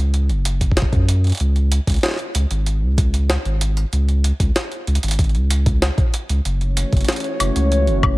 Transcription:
0.00 0.31 C#2 medium
0.14 closed hi-hat soft
0.29 0.85 F#1 medium
0.29 closed hi-hat soft
0.45 closed hi-hat medium
0.61 kick medium
0.61 closed hi-hat soft
0.72 kick medium
0.77 snare loud
0.77 closed hi-hat soft
0.82 kick medium
0.93 1.32 F#2 loud
0.93 kick loud
0.93 closed hi-hat soft
1.09 closed hi-hat medium
1.24 closed hi-hat soft
1.27 closed hi-hat soft
1.30 closed hi-hat soft
1.32 closed hi-hat soft
1.35 closed hi-hat soft
1.37 closed hi-hat soft
1.40 1.80 C#2 loud
1.40 closed hi-hat soft
1.56 closed hi-hat soft
1.72 closed hi-hat medium
1.87 1.98 C#2 medium
1.87 kick medium
1.87 closed hi-hat soft
1.90 closed hi-hat soft
1.92 closed hi-hat soft
1.94 closed hi-hat soft
1.96 closed hi-hat soft
1.99 closed hi-hat soft
2.01 snare loud
2.01 closed hi-hat soft
2.03 snare medium
2.03 closed hi-hat soft
2.08 snare medium
2.11 snare medium
2.14 snare soft
2.16 snare soft
2.16 closed hi-hat soft
2.35 2.46 C#2 medium
2.35 closed hi-hat medium
2.51 2.84 G#1 medium
2.51 closed hi-hat soft
2.66 closed hi-hat soft
2.82 3.37 C#2 medium
2.98 kick loud
2.98 closed hi-hat medium
3.14 closed hi-hat medium
3.30 snare loud
3.30 closed hi-hat soft
3.45 3.85 G#1 loud
3.45 closed hi-hat soft
3.61 closed hi-hat medium
3.77 closed hi-hat soft
3.93 4.32 C#2 loud
3.93 closed hi-hat soft
4.09 closed hi-hat soft
4.24 closed hi-hat medium
4.40 4.51 C#2 loud
4.40 kick medium
4.40 closed hi-hat medium
4.56 snare loud
4.56 closed hi-hat medium
4.72 closed hi-hat soft
4.87 4.98 C#2 loud
4.87 closed hi-hat soft
4.95 closed hi-hat medium
5.03 5.36 G#1 medium
5.03 closed hi-hat medium
5.08 closed hi-hat soft
5.11 closed hi-hat medium
5.14 closed hi-hat soft
5.19 kick medium
5.19 closed hi-hat medium
5.24 closed hi-hat soft
5.29 closed hi-hat soft
5.35 5.90 C#2 medium
5.35 closed hi-hat soft
5.50 closed hi-hat medium
5.66 kick loud
5.66 closed hi-hat medium
5.82 snare loud
5.82 closed hi-hat medium
5.98 kick loud
5.98 closed hi-hat soft
6.14 closed hi-hat medium
6.29 6.40 C#2 medium
6.29 closed hi-hat medium
6.45 6.85 F#1 loud
6.45 8.18 E3 medium
6.45 8.18 A3 medium
6.45 8.18 C#4 medium
6.45 8.18 F#4 medium
6.45 8.18 C#5 medium
6.45 closed hi-hat medium
6.61 closed hi-hat soft
6.77 closed hi-hat medium
6.93 7.04 F#1 medium
6.93 kick medium
6.93 closed hi-hat soft
6.97 closed hi-hat soft
7.01 closed hi-hat soft
7.04 closed hi-hat soft
7.09 snare loud
7.09 closed hi-hat medium
7.12 closed hi-hat soft
7.16 closed hi-hat soft
7.20 closed hi-hat soft
7.24 closed hi-hat soft
7.40 7.51 F#1 loud
7.40 closed hi-hat loud
7.40 high woodblock soft
7.56 7.89 C#2 medium
7.56 closed hi-hat medium
7.72 closed hi-hat medium
7.87 8.18 F#1 medium
7.87 closed hi-hat soft
8.03 kick loud
8.03 high woodblock medium

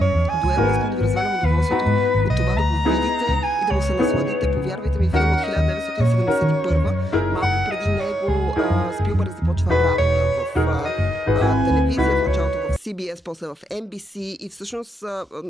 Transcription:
0.00 0.10 F#2 medium
0.00 0.43 C#4 medium
0.00 0.44 E4 medium
0.00 0.44 G#4 medium
0.00 0.58 A#4 medium
0.00 0.31 C#5 medium
0.15 0.24 E2 medium
0.29 0.88 G#5 medium
0.43 0.53 C#2 medium
0.56 0.77 G#1 medium
0.56 0.63 A#3 medium
0.56 1.58 D#4 medium
0.56 1.58 F#4 medium
0.56 1.58 A#4 medium
0.63 1.61 B3 medium
1.00 1.10 G#1 medium
1.17 1.46 F#5 medium
1.43 1.62 D#2 medium
1.43 2.30 B4 medium
1.70 2.72 B3 medium
1.70 2.72 D#4 medium
1.70 2.72 F#4 medium
1.70 2.72 A#5 medium
1.70 muted fingered electric bass stroke soft
1.86 1.96 G#2 medium
2.14 2.24 G#1 medium
2.29 2.57 B1 medium
2.29 2.59 D#5 medium
2.57 2.86 D2 medium
2.57 3.45 A#5 loud
2.85 3.05 C#2 medium
2.85 3.86 B3 medium
2.85 3.86 D#4 medium
2.85 3.86 E4 medium
2.85 3.87 G#4 medium
3.29 3.38 C#2 medium
3.43 3.73 G#5 loud
3.71 3.91 C#2 medium
3.71 4.57 C#5 medium
3.99 5.00 B3 medium
3.99 5.00 D#4 medium
3.99 5.00 E4 medium
3.99 5.01 G#4 medium
3.99 muted fingered electric bass stroke soft
4.14 4.24 C#3 medium
4.43 4.52 C#2 medium
4.57 4.66 C#3 medium
4.85 4.95 C#2 medium
4.99 5.09 E2 medium
5.13 5.33 D#2 loud
5.13 6.14 C#4 medium
5.13 6.14 D#4 medium
5.13 6.14 F#4 medium
5.13 6.15 A#4 medium
5.13 5.45 F#5 loud
5.44 6.02 D#5 loud
5.56 5.66 D#2 medium
5.99 6.19 A#2 medium
5.99 7.14 C#5 medium
6.27 7.13 C#4 medium
6.27 7.11 D#4 medium
6.27 7.13 F#4 medium
6.27 7.12 A#4 medium
6.27 muted fingered electric bass stroke soft
6.42 6.52 D#3 medium
6.70 6.80 D#2 medium
6.85 7.04 F#2 medium
7.12 7.33 F#1 medium
7.12 8.14 D#4 medium
7.12 8.14 E4 medium
7.12 8.14 G#4 medium
7.12 8.14 A#4 loud
7.42 7.62 F#1 medium
7.42 7.73 F#5 loud
7.71 8.02 D#5 medium
7.85 7.95 F#1 medium
8.01 8.30 C#5 medium
8.28 8.47 C#2 medium
8.28 9.14 G#4 medium
8.56 9.57 D#4 medium
8.56 9.57 E4 medium
8.56 9.57 G#4 medium
8.56 9.57 A#4 medium
8.56 muted fingered electric bass stroke soft
8.70 8.80 F#2 medium
8.99 9.09 F#1 medium
9.14 9.23 F#2 medium
9.42 9.51 E2 medium
9.56 9.66 F1 medium
9.69 9.90 E1 medium
9.69 10.45 D#4 medium
9.69 10.45 F#4 medium
9.69 10.46 G#4 medium
9.69 9.97 B4 medium
9.69 10.46 B4 medium
9.98 10.28 E1 medium
9.98 10.51 C#5 loud
10.55 10.75 E1 medium
10.55 11.18 D#4 medium
10.55 11.18 F#4 medium
10.55 11.19 G#4 medium
10.55 11.19 A#4 medium
10.86 11.43 D#5 medium
10.98 11.08 F#1 medium
11.26 11.37 G#1 medium
11.26 11.41 D#4 medium
11.26 11.40 F#4 medium
11.26 11.41 G#4 medium
11.26 11.41 B4 medium
11.41 11.60 G#1 medium
11.41 11.91 C4 medium
11.41 11.91 E4 medium
11.41 11.91 F#4 medium
11.41 11.48 A#4 medium
11.41 11.84 G#5 medium
11.48 11.95 B4 medium
11.70 11.89 D2 medium
11.97 12.17 C#2 loud
11.97 12.73 D#4 medium
11.97 12.73 E4 medium
11.97 12.73 F#4 medium
11.97 12.74 B4 medium
11.97 12.29 B4 medium
12.27 12.46 C#2 medium
12.27 12.76 C#5 medium
12.69 12.76 C#2 medium

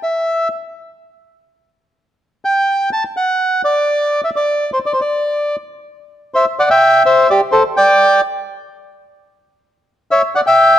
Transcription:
0.03 0.48 E5 medium
2.45 2.90 G5 medium
2.93 3.04 A5 medium
3.17 3.62 F#5 medium
3.65 4.21 D5 medium
4.24 4.30 E5 medium
4.36 4.70 D5 medium
4.73 4.79 C5 medium
4.86 4.92 D5 medium
4.93 5.00 C5 medium
5.01 5.56 D5 medium
6.34 6.45 C5 medium
6.34 6.46 E5 medium
6.59 6.69 D5 medium
6.59 6.69 F#5 medium
6.70 7.03 E5 medium
6.70 7.03 G5 loud
7.06 7.27 C5 medium
7.06 7.29 E5 medium
7.30 7.41 G4 medium
7.30 7.40 D5 medium
7.52 7.63 A4 medium
7.52 7.63 C5 medium
7.77 8.21 D5 medium
7.77 8.21 G5 loud
10.11 10.22 C#5 medium
10.11 10.22 E5 medium
10.35 10.41 D5 medium
10.35 10.40 F#5 medium
10.47 10.79 E5 medium
10.47 10.79 G5 medium

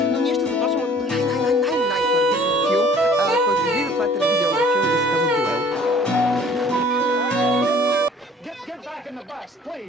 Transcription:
0.00 0.15 A2 medium
0.00 0.15 A3 medium
0.00 0.15 B3 medium
0.00 0.15 C#4 medium
0.00 0.14 E4 medium
0.15 0.46 B3 medium
0.15 0.45 C#4 soft
0.15 0.46 E4 medium
0.45 0.77 A3 medium
0.45 0.77 B3 medium
0.45 0.77 C#4 medium
0.45 0.76 E4 medium
0.77 1.09 B3 soft
0.77 1.10 C#4 soft
0.77 1.08 E4 medium
1.09 1.40 A2 medium
1.09 1.40 D3 medium
1.09 1.40 D4 medium
1.09 1.39 F#4 medium
1.09 1.38 B4 medium
1.39 1.70 D4 medium
1.39 1.71 F#4 soft
1.39 1.70 B4 medium
1.70 2.02 D3 medium
1.70 2.02 D4 medium
1.70 2.01 F#4 medium
1.70 2.35 B4 medium
1.70 2.00 B4 medium
2.01 2.30 D4 soft
2.01 2.30 F#4 soft
2.01 2.31 B4 medium
2.31 2.63 A2 medium
2.31 2.63 D3 medium
2.31 2.62 D4 medium
2.31 2.62 F#4 medium
2.31 2.61 B4 medium
2.31 2.66 C#5 medium
2.62 2.92 D4 soft
2.62 2.94 F#4 soft
2.62 2.94 B4 medium
2.62 2.96 D5 medium
2.93 3.25 D3 medium
2.93 3.26 D4 medium
2.93 3.25 F#4 medium
2.93 3.24 B4 medium
2.93 3.15 E5 medium
3.13 3.27 D5 medium
3.25 3.56 D4 soft
3.25 3.56 F#4 soft
3.25 3.56 B4 medium
3.25 3.72 B4 medium
3.56 3.88 A2 medium
3.56 3.88 D3 medium
3.56 3.88 D4 medium
3.56 3.88 F#4 medium
3.56 3.87 B4 medium
3.72 3.86 A4 medium
3.88 4.19 D4 soft
3.88 4.20 F#4 soft
3.88 4.20 B4 medium
4.20 4.51 D3 medium
4.20 4.52 D4 medium
4.20 4.50 F#4 medium
4.20 4.49 B4 medium
4.20 4.50 D5 loud
4.50 4.82 D4 soft
4.50 4.82 F#4 soft
4.50 4.82 B4 medium
4.50 5.35 B4 medium
4.82 5.13 A2 medium
4.82 5.14 D3 medium
4.82 5.14 D4 medium
4.82 5.14 F#4 medium
4.82 5.12 B4 medium
5.14 5.44 D4 soft
5.14 5.45 F#4 soft
5.14 5.45 B4 soft
5.35 5.73 A4 medium
5.44 5.75 D3 medium
5.44 5.76 D4 medium
5.44 5.75 F#4 medium
5.44 5.74 B4 medium
5.75 6.05 D4 soft
5.75 6.06 F#4 medium
5.75 6.06 B4 soft
6.05 6.37 B2 medium
6.05 6.38 F#3 medium
6.05 6.38 B3 medium
6.05 6.38 D4 medium
6.05 6.37 F#4 medium
6.05 6.36 C#5 medium
6.37 6.68 B3 soft
6.37 6.68 D4 soft
6.37 6.69 F#4 medium
6.37 6.69 C#5 medium
6.69 7.00 B3 medium
6.69 7.00 D4 medium
6.69 7.00 F#4 medium
6.69 7.33 B4 medium
6.69 6.99 C#5 medium
7.00 7.29 B3 soft
7.00 7.30 D4 soft
7.00 7.30 F#4 soft
7.00 7.31 C#5 soft
7.30 7.62 B2 medium
7.30 7.62 F#3 medium
7.30 7.62 B3 medium
7.30 7.61 D4 medium
7.30 7.60 F#4 medium
7.30 7.64 C#5 medium
7.30 7.63 C#5 medium
7.61 7.90 B3 soft
7.61 7.91 D4 soft
7.61 7.92 F#4 soft
7.61 8.08 D5 medium
7.91 8.08 B3 medium
7.91 8.08 D4 medium
7.91 8.08 F#4 medium

